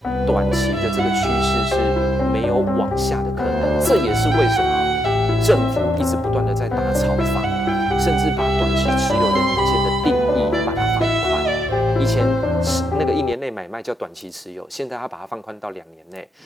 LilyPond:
<<
  \new Staff \with { instrumentName = "Violin" } { \time 7/8 \key c \lydian \tempo 4 = 126 b'4 d''8 e''8 fis''8 e''4 | c''4. r2 | c''4 e''8 fis''8 g''8 fis''4 | e''4. r2 |
c''4 e''8 fis''8 g''8 fis''4 | e''4 g''8 b''8 c'''8 b''4 | b'4 d''8 fis''8 e''4 d''8 | c''2~ c''8 r4 | }
  \new Staff \with { instrumentName = "Felt piano" } { \time 7/8 \key c \lydian b8 d'8 e'4 e'8 g'4 | g'8 e'8 c'8 d'8 c'8 g'4 | b8 d'8 e'4 e'8 fis'4 | g'8 e'8 c'8 d'8 c'8 g'4 |
b8 d'8 e'4 e'8 g'4 | g'8 e'8 c'8 d'8 c'8 g'4 | b8 d'8 e'4 e'8 fis'4 | g'8 e'8 c'8 d'8 c'8 g'4 | }
  \new Staff \with { instrumentName = "Double bass" } { \clef bass \time 7/8 \key c \lydian c,4. g,4 c,4 | c,4. g,4 c,4 | d,4. a,,4 d,4 | a,,4. e,4 a,,4 |
c,4. g,4 c,4 | c,4. g,4 c,4 | d,4. a,,4 d,4 | a,,4. e,4 r4 | }
>>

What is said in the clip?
短期的这个趋势是没有往下的可能。这也是为什么政府一直不断的在打炒房，甚至把短期持有的年限的定义把它放宽。以前是那个一年内买卖叫短期持有，现在它把它放宽到两年内。